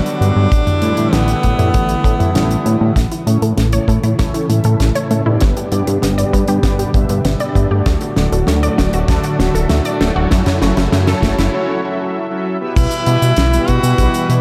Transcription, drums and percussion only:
0.06 closed hi-hat
0.22 closed hi-hat
0.52 kick, closed hi-hat
0.67 closed hi-hat, mid tom
0.82 closed hi-hat
0.97 closed hi-hat
1.13 snare, closed hi-hat
1.28 closed hi-hat
1.43 kick, closed hi-hat
1.59 closed hi-hat, mid tom
1.74 kick, closed hi-hat
1.89 closed hi-hat
2.04 kick, closed hi-hat
2.20 closed hi-hat, mid tom
2.35 snare, closed hi-hat
2.51 closed hi-hat
2.66 closed hi-hat
2.96 kick, snare, closed hi-hat
3.12 closed hi-hat
3.27 closed hi-hat
3.42 closed hi-hat
3.58 snare, closed hi-hat
3.72 closed hi-hat
3.88 kick, closed hi-hat
4.03 closed hi-hat
4.19 kick, snare, closed hi-hat
4.34 closed hi-hat
4.50 closed hi-hat
4.64 closed hi-hat
4.80 snare, closed hi-hat
4.95 closed hi-hat
5.11 closed hi-hat
5.40 kick, snare, closed hi-hat
5.57 closed hi-hat
5.72 closed hi-hat
5.87 closed hi-hat
6.02 snare, closed hi-hat
6.18 closed hi-hat
6.33 kick, closed hi-hat
6.48 closed hi-hat
6.63 kick, snare, closed hi-hat
6.79 closed hi-hat
6.94 kick, closed hi-hat
7.09 closed hi-hat
7.25 snare, closed hi-hat
7.40 closed hi-hat
7.55 kick, closed hi-hat
7.86 kick, snare, closed hi-hat
8.01 closed hi-hat
8.16 snare, closed hi-hat
8.32 closed hi-hat
8.47 snare, closed hi-hat
8.63 closed hi-hat
8.78 kick, snare, closed hi-hat
8.93 closed hi-hat
9.08 kick, snare, closed hi-hat
9.24 closed hi-hat
9.40 snare, closed hi-hat
9.55 closed hi-hat
9.69 snare, closed hi-hat
9.85 closed hi-hat
10.01 snare, closed hi-hat
10.31 kick, snare, closed hi-hat
10.46 snare, closed hi-hat, mid tom
10.62 snare, closed hi-hat
10.77 snare, closed hi-hat
10.92 snare, closed hi-hat
11.07 snare, closed hi-hat
11.23 kick, snare, closed hi-hat
11.39 snare, closed hi-hat
12.76 kick, closed hi-hat, crash, cabasa
12.91 closed hi-hat, cabasa
13.06 closed hi-hat
13.22 closed hi-hat, cabasa
13.37 snare, closed hi-hat, cabasa
13.53 closed hi-hat, cabasa
13.68 kick, closed hi-hat
13.84 closed hi-hat, cabasa
13.98 kick, closed hi-hat, cabasa
14.14 closed hi-hat, cabasa
14.30 closed hi-hat

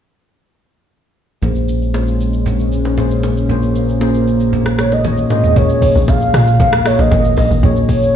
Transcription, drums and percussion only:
1.42 low conga, shaker
1.55 shaker
1.68 shaker
1.82 shaker
1.94 high bongo, shaker
2.07 shaker
2.20 shaker
2.33 shaker
2.46 low conga, shaker
2.59 shaker
2.72 shaker
2.85 low bongo, shaker
2.98 high bongo, low conga, shaker
3.11 shaker
3.23 high bongo, low bongo, shaker
3.37 shaker
3.49 low conga, shaker
3.62 shaker
3.76 shaker
3.89 shaker
4.01 high bongo, shaker
4.14 shaker
4.27 shaker
4.40 shaker
4.53 low conga, shaker
4.66 cross-stick, shaker
4.79 cross-stick, shaker
4.92 low bongo, shaker
5.05 high tom, high bongo, low conga, shaker
5.17 shaker
5.30 mid tom, high bongo, low bongo, shaker
5.44 floor tom, shaker
5.56 kick, low conga, shaker
5.69 shaker
5.82 kick, open hi-hat, shaker
5.96 shaker
6.08 kick, high bongo, shaker
6.21 shaker
6.34 cross-stick, open hi-hat, shaker
6.47 shaker
6.60 kick, low conga, shaker
6.73 cross-stick, shaker
6.86 cross-stick, open hi-hat, shaker
6.99 low bongo, shaker
7.11 kick, high bongo, low conga, shaker
7.24 shaker
7.37 open hi-hat, high bongo, low bongo, shaker
7.51 shaker
7.63 kick, low conga, shaker
7.76 shaker
7.89 kick, open hi-hat, shaker
8.02 shaker

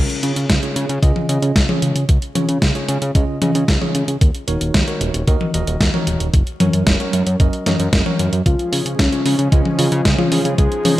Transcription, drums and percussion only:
0.10 closed hi-hat
0.23 closed hi-hat
0.36 closed hi-hat
0.50 kick, snare, closed hi-hat
0.63 closed hi-hat
0.76 closed hi-hat
0.89 closed hi-hat
1.03 kick, closed hi-hat
1.16 high tom
1.29 closed hi-hat
1.42 closed hi-hat
1.56 kick, snare, closed hi-hat
1.69 high tom
1.82 closed hi-hat
1.96 closed hi-hat
2.09 kick, closed hi-hat
2.22 closed hi-hat
2.35 closed hi-hat, high tom
2.49 closed hi-hat
2.62 kick, snare, closed hi-hat
2.75 closed hi-hat
2.89 closed hi-hat
3.02 closed hi-hat
3.15 kick, closed hi-hat
3.42 closed hi-hat, high tom
3.55 closed hi-hat
3.68 kick, snare, closed hi-hat
3.82 high tom
3.95 closed hi-hat
4.08 closed hi-hat
4.21 kick, closed hi-hat
4.35 closed hi-hat
4.48 closed hi-hat
4.61 closed hi-hat
4.74 kick, snare, closed hi-hat
4.88 closed hi-hat
5.01 closed hi-hat
5.14 closed hi-hat
5.27 kick, closed hi-hat
5.41 high tom
5.54 closed hi-hat
5.67 closed hi-hat
5.81 kick, snare, closed hi-hat
5.94 high tom
6.07 closed hi-hat
6.20 closed hi-hat
6.34 kick, closed hi-hat
6.47 closed hi-hat
6.60 closed hi-hat, high tom
6.73 closed hi-hat
6.87 kick, snare, closed hi-hat
7.00 closed hi-hat
7.13 closed hi-hat
7.26 closed hi-hat
7.40 kick, closed hi-hat
7.53 closed hi-hat
7.66 snare, closed hi-hat, high tom
7.80 closed hi-hat
7.93 kick, snare, closed hi-hat
8.06 high tom
8.19 closed hi-hat
8.33 closed hi-hat
8.46 kick, closed hi-hat
8.59 closed hi-hat
8.73 open hi-hat
8.86 closed hi-hat
8.99 kick, snare, closed hi-hat
9.12 closed hi-hat
9.26 open hi-hat
9.39 closed hi-hat
9.52 kick, closed hi-hat
9.65 high tom
9.79 open hi-hat
9.92 closed hi-hat
10.05 kick, snare, closed hi-hat
10.19 high tom
10.32 open hi-hat
10.45 closed hi-hat
10.58 kick, closed hi-hat
10.72 closed hi-hat
10.85 open hi-hat, high tom

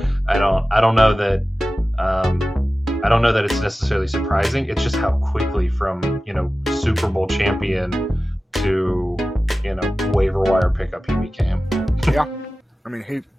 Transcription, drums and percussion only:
3.50 snare, clap
4.44 cross-stick, snare, clap
4.94 snare
6.66 snare
6.97 cross-stick, snare, clap
8.55 snare, clap
9.50 cross-stick, snare, clap
9.99 snare
10.14 kick
10.62 kick
11.40 kick
11.72 snare
11.88 kick
12.03 kick, snare

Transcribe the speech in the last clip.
I don't, I don't know that, um, I don't know that it's necessarily surprising. It's just how quickly from you know Super Bowl champion to you know waiver wire pickup he became yeah, I mean, he